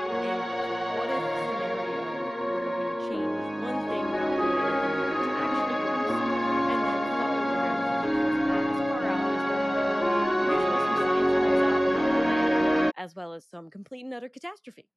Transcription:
Already playing: harp F#2 G#4 C#6, grand piano G#3 C#4 C#5, viola section C#5
0.09 cello section A#2, harp A#2, grand piano A#2, viola section F3, violin section A#4 C#5 F#5
0.38 grand piano A#3
0.64 grand piano C#5
0.89 grand piano D#5
1.10 cello section D#3, grand piano C#5, harp F5, violin section F5
1.38 grand piano A#3
1.61 cello section C#3, harp A#4, grand piano C#5
1.89 grand piano A#3
2.11 cello section C3, clarinet F4, french horn section C#5, grand piano C#5
2.38 grand piano A#3
2.62 cello section A#2, harp A#4
2.88 grand piano A#3
3.12 double bass section G#1, grand piano G#2, harp G#2, french horn section G#3, viola section G#3, clarinet D#4, violin section C#5 G#5
3.37 grand piano C#4
3.63 harp D#4, grand piano C#5
3.86 french horn section C#4, clarinet F4, grand piano D#5
4.11 cello section C#4, french horn section D#4, clarinet F#4, grand piano C#5, harp D#5
4.34 grand piano C#4, french horn section F4, clarinet G#4
4.58 french horn section F#4, grand piano C#5
4.62 harp G#4, clarinet A#4
4.86 grand piano C#4
5.08 cello section C4, french horn section D#4, grand piano D#4, harp D#4, clarinet G#4
5.36 grand piano C#3
5.59 harp G#4, grand piano D#5
5.84 grand piano C#4
6.07 double bass section A#1, harp A#2, grand piano A#2, cello section A#3, french horn section C#4, clarinet F4, violin section F5
6.32 grand piano C#4
6.56 harp C#3, cello section G#3, grand piano C#5
6.80 grand piano D#5
7.03 cello section A#3, french horn section A#3, clarinet C#4, grand piano C#5, harp C#6
7.29 grand piano C#4
7.53 cello section F#3, harp G#4, grand piano C#5
7.77 grand piano C#4
8.02 cello section F3, french horn section C#4, clarinet D#4, grand piano G#4
8.27 grand piano C#4
8.51 harp G#4, grand piano C#5
8.76 grand piano C#4
9.00 double bass section F#1, grand piano F#2, harp F#2, cello section F#3, french horn section G#3, viola section G#3, clarinet C#4, violin section C#5 F#5
9.26 grand piano C#4
9.50 grand piano C#5
9.74 grand piano D#5
9.99 cello section G#3, french horn section C#4, clarinet F4, grand piano C#5
10.23 grand piano C#4, french horn section D#4, clarinet F#4
10.48 french horn section F3, harp G#4, clarinet G#4, grand piano C#5
10.72 grand piano C#4
10.97 cello section A#3, french horn section C#4, clarinet F#4, grand piano G#4
11.23 grand piano C#4
11.45 cello section G#3, harp G#4, grand piano C#5
11.71 grand piano C#4
11.93 harp F#2, grand piano F#2, cello section F#3, viola section A#3, french horn section A#3, clarinet D#4, violin section D#5
12.19 grand piano A#3
12.41 harp A#3, grand piano C#5
12.66 grand piano D#5
12.89 cello section A#3

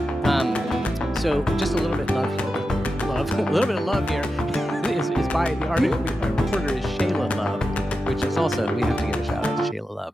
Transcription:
Already playing: fretless electric bass D2, nylon-string guitar D3 A3 C4 F4
0.09 nylon-string guitar A3 C4 F4, clap
0.25 fretless electric bass E2, nylon-string guitar B2 E3 G#3 B3 E4, muted nylon-string guitar stroke, cajon bass
0.40 nylon-string guitar E3 G#3 B3 E4, cajon slap, clap
0.47 nylon-string guitar E3 G#3 B3 E4
0.51 nylon-string guitar E3 G#3 B3 E4
0.55 nylon-string guitar B2 E3 G#3 B3 E4, cajon slap, clap
0.62 nylon-string guitar E3 G#3 B3 E4
0.67 nylon-string guitar E3 G#3 B3 E4
0.71 nylon-string guitar B2 E3 G#3 B3 E4, cajon bass, clap
0.77 nylon-string guitar E3 G3 C4 E4
0.82 nylon-string guitar E3 G3 C4 E4, clap
0.86 fretless electric bass A1, nylon-string guitar E3 G3 C4 E4, muted nylon-string guitar stroke
1.01 fretless electric bass B1, nylon-string guitar G3 C4 E4
1.16 fretless electric bass A1, nylon-string guitar E3 G3 C4 E4, muted nylon-string guitar stroke, cajon slap, clap
1.32 fretless electric bass G1, nylon-string guitar G3 C4 E4, clap
1.47 fretless electric bass G1, nylon-string guitar G2 B2 D3 G3 B3 D4 E4 G4, cajon bass
1.62 fretless electric bass G1, nylon-string guitar D3 G3 B3 F4 G4, clap
1.77 nylon-string guitar D3 G3 B3 G4, cajon slap, clap
1.93 nylon-string guitar G3, cajon bass, clap
2.08 fretless electric bass G2, nylon-string guitar D3 G4, muted nylon-string guitar stroke, clap
2.23 nylon-string guitar G3 B3 G4 A4
2.38 nylon-string guitar B4, cajon slap, clap
2.43 nylon-string guitar B4 C5
2.54 nylon-string guitar G3 B3 G4 B4
2.69 fretless electric bass G1, nylon-string guitar G2 B2 D3 G3 B3 G4 A4, cajon bass
2.85 fretless electric bass G1, nylon-string guitar D3 G3 B3 G4, clap
3.00 nylon-string guitar D3 G3 B3 G4, cajon slap, clap
3.16 nylon-string guitar E4, cajon bass, clap
3.31 fretless electric bass G2, nylon-string guitar D3 D4, muted nylon-string guitar stroke, clap
3.47 nylon-string guitar G3 B3 G4
3.62 cajon slap, clap
3.77 nylon-string guitar G3 B3 G4, clap
3.93 fretless electric bass D2, nylon-string guitar D3 A3 D4 F4 A4, cajon bass, clap
4.08 fretless electric bass D2, nylon-string guitar A3 D4 F4 B4, clap
4.23 nylon-string guitar A4, muted nylon-string guitar stroke, cajon slap, clap
4.39 nylon-string guitar A3 D4 F4, cajon bass, clap
4.54 nylon-string guitar D3 A3 D4 F4 G4, fretless electric bass D3, clap
4.69 nylon-string guitar A3 D4 F4
4.84 nylon-string guitar E3 F4, muted nylon-string guitar stroke, cajon slap, clap
5.00 nylon-string guitar D3 A3 D4 F4
5.15 fretless electric bass C2, nylon-string guitar C3 E3 G3 C4 E4 G4, cajon slap
5.30 fretless electric bass C2, nylon-string guitar E3 G3 C4 E4, cajon slap, clap
5.45 nylon-string guitar G3, muted nylon-string guitar stroke, cajon slap, clap
5.61 nylon-string guitar G3 C4 E4, clap
5.76 nylon-string guitar C3 E3 G3 C4 E4, fretless electric bass C3, cajon bass, clap
5.92 fretless electric bass B1, nylon-string guitar G3 C4 E4, cajon bass, clap
6.07 fretless electric bass A1, nylon-string guitar B2, muted nylon-string guitar stroke, clap
6.23 fretless electric bass G1, nylon-string guitar A2 G3 C4 E4, cajon bass
6.38 fretless electric bass G1, nylon-string guitar G2 B2 D3 G3 B3 E4 G4, cajon bass
6.47 nylon-string guitar G4
6.53 fretless electric bass G1, nylon-string guitar D3 G3 B3 G4, cajon slap, clap
6.69 nylon-string guitar B3, muted nylon-string guitar stroke, cajon slap, clap
6.84 nylon-string guitar G3 B3 D4 G4, cajon bass, clap
6.99 fretless electric bass G2, nylon-string guitar B2 D3 G3 B3 G4, clap
7.15 nylon-string guitar G3 B3 G4, clap
7.30 nylon-string guitar D4, muted nylon-string guitar stroke, cajon slap, clap
7.45 nylon-string guitar G3 B3 G4 A4, clap
7.61 fretless electric bass G1, nylon-string guitar G2 B2 D3 G3 B3 G4, cajon bass, clap
7.75 fretless electric bass G1, nylon-string guitar D3 G3 B3 G4, clap
7.91 muted nylon-string guitar stroke, cajon slap, clap
8.06 nylon-string guitar G3 B3 G4, cajon bass, clap
8.22 fretless electric bass G2, nylon-string guitar B2 D3 G3 B3 G4, clap
8.37 nylon-string guitar G3 B3 F4, clap
8.52 muted nylon-string guitar stroke, cajon slap, clap
8.68 nylon-string guitar G3 B3 G4, clap
8.82 fretless electric bass D2, nylon-string guitar D3 A3 D4 F4 G4, cajon bass
8.87 nylon-string guitar F4 G4
8.98 fretless electric bass D2, nylon-string guitar A3 D4 F4 G4, clap
9.13 nylon-string guitar F4, muted nylon-string guitar stroke, cajon slap, clap
9.28 nylon-string guitar A3 D4 F4 G4, cajon bass, clap
9.42 nylon-string guitar D3 A3 D4 F4 A4, fretless electric bass D3, clap
9.58 nylon-string guitar A3 D4 F4, clap

